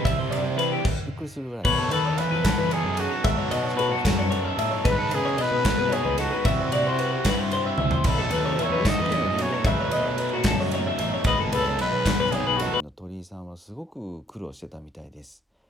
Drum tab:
CC |------x-----|x-----------|------------|------------|
RD |x-x-x-------|--x-x-x-x-x-|x-x-x-x-x-x-|x-x-x-x-x-x-|
SD |------------|------o-----|------o-----|------o-----|
T1 |------------|------------|------------|------------|
FT |------------|------------|------------|------------|
BD |o-----o-----|o-----o-----|o-----o-----|o-----o-----|

CC |------------|x-----------|------------|------------|
RD |x-x-x-x-x---|x-x-x-x-x-x-|x-x-x-x-x-x-|x-x-x-x-x-x-|
SD |------o-----|------o-----|------o-----|------o-----|
T1 |----------o-|------------|------------|------------|
FT |-----------o|------------|------------|------------|
BD |o-----o-----|o-----o-----|o-----o-----|o-----o-----|